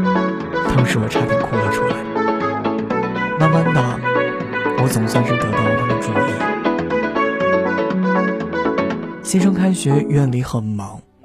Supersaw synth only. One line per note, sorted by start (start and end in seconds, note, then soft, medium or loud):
0.03 0.12 B4 medium
0.15 0.25 C#5 loud
0.53 0.62 B4 medium
1.28 1.37 C#5 medium
1.53 1.88 B4 medium
2.15 2.34 A4 medium
2.40 2.50 G#4 medium
2.90 3.00 A4 medium
3.15 3.34 B4 loud
3.40 3.59 C#5 medium
3.65 3.75 B4 medium
4.03 4.12 B4 medium
4.15 4.25 C#5 medium
4.53 4.62 B4 medium
5.28 5.37 D5 medium
5.53 5.88 C#5 medium
6.15 6.34 B4 medium
6.40 6.50 G#4 medium
6.90 7.00 B4 medium
7.15 7.34 C#5 loud
7.40 7.59 C#5 medium
7.65 7.75 B4 medium
8.03 8.12 B4 medium
8.15 8.25 C#5 medium
8.53 8.62 B4 medium